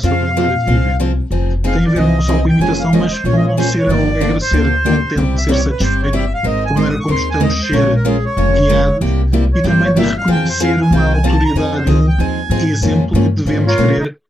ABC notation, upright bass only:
X:1
M:4/4
L:1/8
Q:"Swing" 1/4=188
K:Fm
V:1 name="Upright bass" clef=bass
F,,4 C,,4 | F,,,4 C,,4 | F,,,4 B,,,4 | G,,,4 =D,,4 |
C,,4 G,,,4 | A,,,4 E,,4 | B,,,4 F,,,4 | C,,4 G,,,4 |
F,,4 C,,4 | F,,2 D,,2 E,,2 A,,2 | F,,2 G,,2 A,,2 B,, z |]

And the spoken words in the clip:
sua maneira de viver. Tem a ver não só com imitação, mas com ser alegre, ser contente, ser satisfeito com a maneira como estamos ser guiados e também de reconhecer uma autoridade e um exemplo que devemos querer